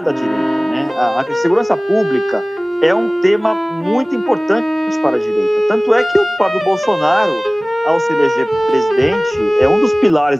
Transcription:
X:1
M:3/4
L:1/16
Q:1/4=72
K:Cm
V:1 name="Viola"
[C,E]4 c2 B A G4 | F4 =E2 D F _E4 | A4 f2 e d c3 A | B4 =A2 G B _A4 |]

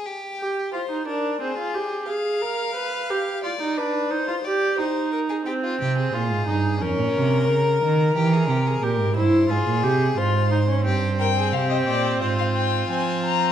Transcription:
X:1
M:4/4
L:1/16
Q:1/4=89
K:Cphr
V:1 name="Violin"
z16 | z16 | z16 | z16 |
z2 g2 f e =d2 c f g2 a2 b2 |]
V:2 name="Violin"
G4 c2 B2 A4 f4- | f4 =d2 =B2 c2 d2 c2 _B A | G F G A4- A B8 | G A G A B2 c2 A4 c4 |
G2 B A G4 F8 |]
V:3 name="Viola"
z2 G2 F E =D2 C F G2 A2 B2 | =B2 G2 F E =D2 E F G2 E4 | C4 F2 E2 D4 B4- | B4 G2 =E2 F2 G2 F2 _E D |
C12 C4 |]
V:4 name="Cello" clef=bass
z16 | z16 | z2 C,2 B,, A,, G,,2 F,, B,, C,2 D,2 E,2 | =E,2 C,2 B,, A,, G,,2 A,, B,, C,2 A,,4 |
G,,4 C,2 B,,2 A,,4 F,4 |]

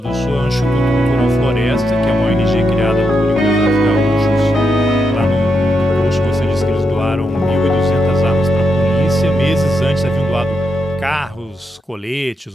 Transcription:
X:1
M:3/4
L:1/8
Q:1/4=90
K:F#dor
V:1 name="Violin"
B6 | c6 | d B c2 d2 | c4- c z |
c6- | c6 |]
V:2 name="Viola"
E F E4 | E2 F2 A G | F2 E2 D E | F4- F z |
A6- | A6 |]
V:3 name="Grand piano"
B,,, B, [EF] F,, [EF] B, | A,, C [EF] E, [EF] C | G,, C [EG] D, [EG] C | F,, C [FA] C, [FA] C |
[F,,F,CFAf]6- | [F,,F,CFAf]6 |]
V:4 name="Cello"
z2 C2 B,2 | A,2 F,3 z | D2 C2 B,2 | A,4 z2 |
F,6- | F,6 |]
V:5 name="Double bass" clef=bass
B,,,6 | A,,,6 | G,,,6 | F,,,6 |
F,,,6- | F,,,6 |]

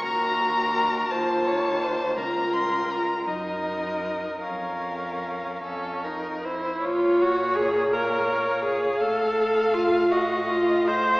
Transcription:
X:1
M:6/8
L:1/8
Q:3/8=54
K:Bbm
V:1 name="Violin"
b3 =a3 | b c' b e3 | f4- f z | d3 f3- |
f6 |]
V:2 name="Violin"
B3 c d c | B3 B3 | B3 =A B c | d3 d3 |
f3 e3 |]
V:3 name="Viola"
G3 F3 | F3 E3 | D3 D E =E | F G A B2 A |
=A2 F G F c |]
V:4 name="Cello" clef=bass
E,,3 E,,3 | D,,3 G,,3 | F,,3 F,,2 z | B,,6 |
=A,,6 |]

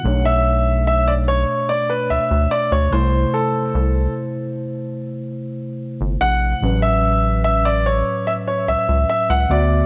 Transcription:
X:1
M:4/4
L:1/16
Q:1/4=73
K:Bdor
V:1 name="Grand piano"
f e3 e d c2 d B e2 d c =c2 | A4 z8 z2 f2- | f e3 e d c2 e c e2 e f d2 |]
V:2 name="Tine electric piano"
[B,,A,Dc]12- [B,,A,Dc]2 [=C,A,E=c]2- | [=C,A,E=c]12- [C,A,Ec]2 z2 | [A,,F,CB]12- [A,,F,CB]2 [D,B,Fe]2 |]
V:3 name="Analog synth bass" clef=bass
B,,,6- B,,, z3 D,, D,, z D,, =C,,2 | z2 =C,,2 z8 z =G,,, _B,,,2 | A,,,6- A,,, z3 C,, C,, z C,, D,,2 |]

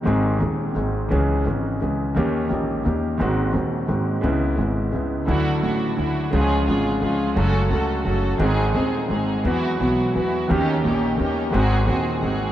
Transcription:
X:1
M:3/4
L:1/8
Q:1/4=173
K:C#m
V:1 name="String section"
z6 | z6 | z6 | z6 |
z6 | [=DEF]2 [DEF]2 [DEF]2 | [C^EG]2 [CEG]2 [CEG]2 | [CFA]2 [CFA]2 [CFA]2 |
[^B,DG]2 [B,DG]2 [B,DG]2 | [B,EF]2 [B,EF]2 [B,EF]2 | [CD=G]2 [CDG]2 [CDG]2 | [^B,FG]2 [B,FG]2 [B,FG]2 |]
V:2 name="Grand piano" clef=bass
[G,,,G,,D,G,^B,G]2 [D,,,D,,D,G,B,G]2 [G,,,G,,D,G,B,G]2 | [C,,C,E,G,CG]2 [G,,,G,,E,G,CG]2 [C,,C,E,G,CG]2 | [D,,D,^A,C=G]2 [^A,,,^A,,D,A,CG]2 [D,,D,A,CG]2 | [G,,,G,,D,G,^B,F]2 [D,,,D,,D,G,B,F]2 [G,,,G,,D,G,B,F]2 |
[C,,C,G,B,E]2 [G,,,G,,C,G,B,E]2 [C,,C,G,B,E]2 | [=D,,=D,F,A,E]2 [A,,,A,,D,F,A,E]2 [D,,D,F,A,E]2 | [C,,C,^E,G,^E]2 [G,,,G,,C,E,G,E]2 [C,,C,E,G,E]2 | [F,,C,F,A,F]2 [C,,C,F,A,F]2 [F,,C,F,A,F]2 |
[G,,,G,,D,G,^B,G]2 [D,,,D,,D,G,B,G]2 [G,,,G,,D,G,B,G]2 | [E,,E,F,B,F]2 [B,,,B,,E,F,B,F]2 [E,,E,F,B,F]2 | [D,,D,^A,C=G]2 [^A,,,^A,,D,A,CG]2 [D,,D,A,CG]2 | [G,,,G,,D,G,^B,F]2 [D,,,D,,D,G,B,F]2 [G,,,G,,D,G,B,F]2 |]
V:3 name="Upright bass" clef=bass
G,,,2 D,,2 G,,,2 | C,,2 G,,,2 C,,2 | D,,2 ^A,,,2 D,,2 | G,,,2 D,,2 G,,,2 |
C,,2 G,,,2 C,,2 | =D,,2 A,,,2 D,,2 | C,,2 G,,,2 C,,2 | F,,,2 C,,2 F,,,2 |
G,,,2 D,,2 G,,,2 | E,,2 B,,,2 E,,2 | D,,2 ^A,,,2 D,,2 | G,,,2 D,,2 G,,,2 |]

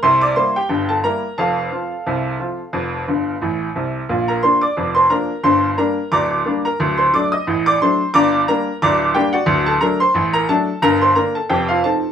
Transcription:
X:1
M:2/4
L:1/16
Q:"Swing 16ths" 1/4=89
K:Gm
V:1 name="Upright piano"
[cc'] [dd'] [cc'] [Gg]2 [Aa] [Bb]2 | [Afa]8- | [Afa]4 z4 | z [Bb] [cc'] [dd']2 [cc'] [Bb]2 |
[cc']2 [Bb]2 [dbd']3 [Bb] | z [cc'] [dd'] [ee']2 [dd'] [cc']2 | [dbd']2 [Bb]2 [dbd']2 [Gg] [_Gd_g]- | [_Gd_g] [Aa] [Bb] [cc']2 [Bb] [Aa]2 |
[Bb] [cc'] [Bb] [Aa] [Gg] [Ff] [Aa]2 |]
V:2 name="Upright piano" clef=bass
[C,,C,]2 [G,B,=E]2 [G,,,G,,]2 [G,B,E]2 | [F,,,F,,]2 [F,CF]2 [C,,C,]2 [F,CF]2 | [F,,,F,,]2 [G,,,G,,]2 [A,,,A,,]2 [C,,C,]2 | [B,,,B,,]2 [F,B,D]2 [F,,,F,,]2 [F,B,D]2 |
[G,,,G,,]2 [G,B,D]2 [D,,,D,,]2 [G,B,D]2 | [D,,,D,,]2 [^F,A,D]2 [A,,,A,,]2 [F,A,D]2 | [G,,,G,,]2 [G,B,D]2 [D,,,D,,]2 [G,B,D]2 | [D,,,D,,]2 [^F,A,D]2 [A,,,A,,]2 [F,A,D]2 |
[G,,,G,,]2 [D,B,D]2 [F,,,F,,]2 [F,CE]2 |]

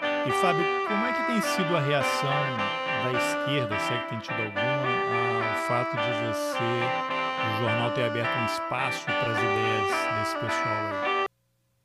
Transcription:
X:1
M:4/4
L:1/16
Q:"Swing 16ths" 1/4=106
K:G
V:1 name="Clean electric guitar"
[B,DG] z [B,DG] z [B,G] z [DG] z3 [B,DG] [DG] z2 [B,DG] z | [E,CDG] z [E,CDG] z [E,CDG] z [E,CDG] z3 [E,CDG] [CDG] z2 [E,CDG] z | [B,DG] z [B,DG] z [B,DG] z [B,DG] z3 [B,DG] [DG] z2 [DG] z | [E,CDG] z [E,CDG] z [E,CDG] z [E,CDG] z3 [E,CDG] [DG] z2 [E,CDG] z |
[B,DG] z [B,DG] z [B,DG] z [B,DG] z3 [B,D] D z2 [B,DG] z |]
V:2 name="Tenor saxophone"
D2 G4 E4 D4 C2- | C2 C4 D4 E4 z2 | D2 G4 E4 D4 C2- | C2 C4 D4 E4 z2 |
D2 G4 E3 D E3 D G2 |]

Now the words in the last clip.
E Fábio, como é que tem sido a reação da esquerda, se é que tem tido alguma, ao fato de você, de o jornal ter aberto um espaço para as ideias desse pessoal aí?